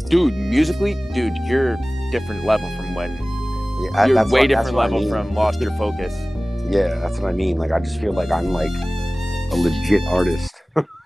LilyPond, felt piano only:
\new Staff \with { instrumentName = "Felt piano" } { \time 6/8 \key c \minor \tempo 4. = 57 << { r2. | r2. | r2. | r2 f''8 d''8 |
\key f \major r2. | } \\ { c'16 g'16 c'16 g'16 c'16 g'16 c'16 g'16 c'16 g'16 c'16 g'16 | f16 aes'16 c''16 aes'16 c'16 aes'16 c'16 aes'16 c''16 aes'16 c'16 aes'16 | c16 ees'16 g'16 ees'16 g16 ees'16 g16 ees'16 g'16 ees'16 g16 ees'16 | bes16 f'16 bes16 f'16 bes16 f'16 bes16 f'16 bes16 f'16 bes16 f'16 |
f16 c'16 a16 c''16 c'16 c''16 c'8 a'16 c''16 c'16 c''16 | } >> }